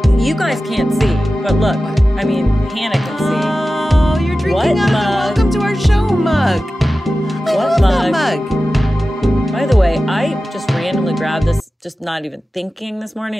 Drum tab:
HH |xxxxxxxxxx-xxxxx|xxxxxxxxxx-xxxxx|xxxxxxxxxx-xxxxx|
SD |----o-------o---|----o-------o---|----o-------o---|
BD |o-------o-------|o-----o-o-------|o-------o-------|